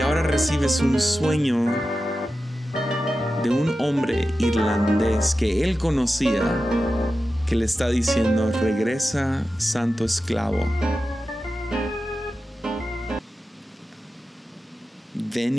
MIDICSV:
0, 0, Header, 1, 4, 480
1, 0, Start_track
1, 0, Tempo, 456621
1, 965, Time_signature, 4, 2, 24, 8
1, 13865, End_track
2, 0, Start_track
2, 0, Title_t, "Hollow-body jazz guitar"
2, 0, Program_c, 0, 26
2, 21, Note_on_c, 0, 74, 78
2, 27, Note_on_c, 0, 62, 62
2, 323, Note_off_c, 0, 74, 0
2, 325, Note_off_c, 0, 62, 0
2, 336, Note_on_c, 0, 75, 94
2, 343, Note_on_c, 0, 63, 74
2, 486, Note_off_c, 0, 75, 0
2, 490, Note_off_c, 0, 63, 0
2, 507, Note_on_c, 0, 62, 64
2, 511, Note_on_c, 0, 74, 70
2, 652, Note_off_c, 0, 62, 0
2, 652, Note_off_c, 0, 74, 0
2, 670, Note_on_c, 0, 72, 80
2, 680, Note_on_c, 0, 60, 62
2, 813, Note_off_c, 0, 72, 0
2, 818, Note_off_c, 0, 60, 0
2, 833, Note_on_c, 0, 70, 73
2, 838, Note_on_c, 0, 58, 64
2, 974, Note_off_c, 0, 70, 0
2, 977, Note_off_c, 0, 58, 0
2, 982, Note_on_c, 0, 68, 72
2, 989, Note_on_c, 0, 56, 59
2, 1283, Note_off_c, 0, 68, 0
2, 1287, Note_off_c, 0, 56, 0
2, 1295, Note_on_c, 0, 60, 70
2, 1298, Note_on_c, 0, 72, 82
2, 1389, Note_off_c, 0, 60, 0
2, 1389, Note_off_c, 0, 72, 0
2, 2899, Note_on_c, 0, 75, 81
2, 3048, Note_off_c, 0, 75, 0
2, 3056, Note_on_c, 0, 74, 89
2, 3206, Note_off_c, 0, 74, 0
2, 3227, Note_on_c, 0, 75, 75
2, 3380, Note_off_c, 0, 75, 0
2, 3380, Note_on_c, 0, 77, 94
2, 3682, Note_off_c, 0, 77, 0
2, 3685, Note_on_c, 0, 72, 83
2, 3841, Note_off_c, 0, 72, 0
2, 3858, Note_on_c, 0, 70, 73
2, 4161, Note_off_c, 0, 70, 0
2, 4175, Note_on_c, 0, 62, 62
2, 4326, Note_off_c, 0, 62, 0
2, 4338, Note_on_c, 0, 67, 77
2, 4641, Note_off_c, 0, 67, 0
2, 4655, Note_on_c, 0, 70, 111
2, 4806, Note_off_c, 0, 70, 0
2, 4820, Note_on_c, 0, 69, 76
2, 5122, Note_off_c, 0, 69, 0
2, 5125, Note_on_c, 0, 63, 84
2, 5222, Note_off_c, 0, 63, 0
2, 6573, Note_on_c, 0, 61, 83
2, 6575, Note_on_c, 0, 73, 89
2, 6725, Note_off_c, 0, 73, 0
2, 6726, Note_off_c, 0, 61, 0
2, 6732, Note_on_c, 0, 70, 71
2, 6738, Note_on_c, 0, 58, 59
2, 7038, Note_off_c, 0, 70, 0
2, 7041, Note_off_c, 0, 58, 0
2, 7054, Note_on_c, 0, 58, 65
2, 7057, Note_on_c, 0, 70, 71
2, 7648, Note_off_c, 0, 70, 0
2, 7649, Note_off_c, 0, 58, 0
2, 8489, Note_on_c, 0, 73, 105
2, 8495, Note_on_c, 0, 61, 82
2, 8643, Note_off_c, 0, 73, 0
2, 8646, Note_off_c, 0, 61, 0
2, 8664, Note_on_c, 0, 72, 85
2, 8670, Note_on_c, 0, 60, 65
2, 8964, Note_off_c, 0, 72, 0
2, 8967, Note_off_c, 0, 60, 0
2, 8976, Note_on_c, 0, 72, 90
2, 8981, Note_on_c, 0, 60, 68
2, 9568, Note_off_c, 0, 72, 0
2, 9570, Note_off_c, 0, 60, 0
2, 11366, Note_on_c, 0, 56, 68
2, 11374, Note_on_c, 0, 60, 65
2, 11374, Note_on_c, 0, 62, 81
2, 11509, Note_off_c, 0, 56, 0
2, 11512, Note_off_c, 0, 62, 0
2, 11513, Note_off_c, 0, 60, 0
2, 12311, Note_on_c, 0, 56, 66
2, 12323, Note_on_c, 0, 60, 70
2, 12327, Note_on_c, 0, 62, 67
2, 12461, Note_off_c, 0, 56, 0
2, 12467, Note_off_c, 0, 60, 0
2, 12468, Note_off_c, 0, 62, 0
2, 13285, Note_on_c, 0, 56, 60
2, 13290, Note_on_c, 0, 60, 70
2, 13298, Note_on_c, 0, 62, 70
2, 13427, Note_off_c, 0, 56, 0
2, 13430, Note_off_c, 0, 60, 0
2, 13433, Note_off_c, 0, 62, 0
2, 13761, Note_on_c, 0, 56, 54
2, 13768, Note_on_c, 0, 60, 62
2, 13772, Note_on_c, 0, 62, 58
2, 13865, Note_off_c, 0, 56, 0
2, 13865, Note_off_c, 0, 60, 0
2, 13865, Note_off_c, 0, 62, 0
2, 13865, End_track
3, 0, Start_track
3, 0, Title_t, "Tonewheel organ"
3, 0, Program_c, 1, 16
3, 0, Note_on_c, 1, 56, 68
3, 0, Note_on_c, 1, 60, 61
3, 0, Note_on_c, 1, 62, 56
3, 0, Note_on_c, 1, 65, 72
3, 451, Note_off_c, 1, 56, 0
3, 453, Note_off_c, 1, 60, 0
3, 457, Note_off_c, 1, 62, 0
3, 460, Note_off_c, 1, 65, 0
3, 1745, Note_on_c, 1, 55, 70
3, 1749, Note_on_c, 1, 59, 60
3, 1759, Note_on_c, 1, 62, 57
3, 1763, Note_on_c, 1, 65, 72
3, 2364, Note_off_c, 1, 55, 0
3, 2366, Note_off_c, 1, 59, 0
3, 2371, Note_off_c, 1, 62, 0
3, 2373, Note_off_c, 1, 65, 0
3, 2876, Note_on_c, 1, 55, 61
3, 2883, Note_on_c, 1, 58, 57
3, 2891, Note_on_c, 1, 62, 57
3, 2893, Note_on_c, 1, 63, 66
3, 3616, Note_off_c, 1, 55, 0
3, 3619, Note_off_c, 1, 58, 0
3, 3624, Note_off_c, 1, 62, 0
3, 3625, Note_off_c, 1, 63, 0
3, 4794, Note_on_c, 1, 55, 67
3, 4803, Note_on_c, 1, 57, 63
3, 4807, Note_on_c, 1, 60, 61
3, 4813, Note_on_c, 1, 63, 81
3, 5535, Note_off_c, 1, 55, 0
3, 5540, Note_off_c, 1, 57, 0
3, 5542, Note_off_c, 1, 60, 0
3, 5544, Note_off_c, 1, 63, 0
3, 6719, Note_on_c, 1, 53, 63
3, 6724, Note_on_c, 1, 56, 54
3, 6731, Note_on_c, 1, 60, 55
3, 6733, Note_on_c, 1, 62, 70
3, 7457, Note_off_c, 1, 53, 0
3, 7460, Note_off_c, 1, 56, 0
3, 7463, Note_off_c, 1, 60, 0
3, 7464, Note_off_c, 1, 62, 0
3, 11065, Note_on_c, 1, 65, 66
3, 11363, Note_off_c, 1, 65, 0
3, 11378, Note_on_c, 1, 61, 86
3, 11816, Note_off_c, 1, 61, 0
3, 11860, Note_on_c, 1, 62, 75
3, 12007, Note_off_c, 1, 62, 0
3, 12030, Note_on_c, 1, 65, 69
3, 12325, Note_off_c, 1, 65, 0
3, 12334, Note_on_c, 1, 68, 92
3, 12926, Note_off_c, 1, 68, 0
3, 13460, Note_on_c, 1, 65, 70
3, 13760, Note_off_c, 1, 65, 0
3, 13776, Note_on_c, 1, 61, 65
3, 13865, Note_off_c, 1, 61, 0
3, 13865, End_track
4, 0, Start_track
4, 0, Title_t, "Tonewheel organ"
4, 0, Program_c, 2, 16
4, 0, Note_on_c, 2, 38, 78
4, 467, Note_off_c, 2, 38, 0
4, 476, Note_on_c, 2, 39, 86
4, 946, Note_off_c, 2, 39, 0
4, 961, Note_on_c, 2, 41, 79
4, 1429, Note_off_c, 2, 41, 0
4, 1442, Note_on_c, 2, 44, 81
4, 1910, Note_off_c, 2, 44, 0
4, 1923, Note_on_c, 2, 43, 74
4, 2390, Note_off_c, 2, 43, 0
4, 2407, Note_on_c, 2, 47, 83
4, 2872, Note_off_c, 2, 47, 0
4, 2888, Note_on_c, 2, 48, 81
4, 3352, Note_off_c, 2, 48, 0
4, 3368, Note_on_c, 2, 46, 84
4, 3664, Note_off_c, 2, 46, 0
4, 3691, Note_on_c, 2, 46, 38
4, 3770, Note_off_c, 2, 46, 0
4, 3848, Note_on_c, 2, 43, 76
4, 4313, Note_off_c, 2, 43, 0
4, 4327, Note_on_c, 2, 39, 86
4, 4792, Note_off_c, 2, 39, 0
4, 4806, Note_on_c, 2, 41, 85
4, 5272, Note_off_c, 2, 41, 0
4, 5281, Note_on_c, 2, 38, 88
4, 5749, Note_off_c, 2, 38, 0
4, 5760, Note_on_c, 2, 36, 75
4, 6228, Note_off_c, 2, 36, 0
4, 6238, Note_on_c, 2, 33, 89
4, 6707, Note_off_c, 2, 33, 0
4, 6718, Note_on_c, 2, 34, 84
4, 7187, Note_off_c, 2, 34, 0
4, 7208, Note_on_c, 2, 36, 85
4, 7672, Note_off_c, 2, 36, 0
4, 7682, Note_on_c, 2, 38, 85
4, 7980, Note_off_c, 2, 38, 0
4, 8001, Note_on_c, 2, 38, 38
4, 8082, Note_off_c, 2, 38, 0
4, 8156, Note_on_c, 2, 39, 84
4, 8626, Note_off_c, 2, 39, 0
4, 8637, Note_on_c, 2, 41, 85
4, 9106, Note_off_c, 2, 41, 0
4, 9113, Note_on_c, 2, 43, 89
4, 9584, Note_off_c, 2, 43, 0
4, 9601, Note_on_c, 2, 41, 83
4, 10067, Note_off_c, 2, 41, 0
4, 10083, Note_on_c, 2, 45, 86
4, 10548, Note_off_c, 2, 45, 0
4, 10559, Note_on_c, 2, 41, 79
4, 11026, Note_off_c, 2, 41, 0
4, 11037, Note_on_c, 2, 38, 82
4, 11505, Note_off_c, 2, 38, 0
4, 11521, Note_on_c, 2, 36, 74
4, 11677, Note_off_c, 2, 36, 0
4, 11682, Note_on_c, 2, 34, 53
4, 11839, Note_on_c, 2, 32, 63
4, 11842, Note_off_c, 2, 34, 0
4, 11989, Note_off_c, 2, 32, 0
4, 11995, Note_on_c, 2, 34, 83
4, 12464, Note_off_c, 2, 34, 0
4, 12479, Note_on_c, 2, 29, 85
4, 12945, Note_off_c, 2, 29, 0
4, 12956, Note_on_c, 2, 32, 80
4, 13424, Note_off_c, 2, 32, 0
4, 13443, Note_on_c, 2, 34, 71
4, 13865, Note_off_c, 2, 34, 0
4, 13865, End_track
0, 0, End_of_file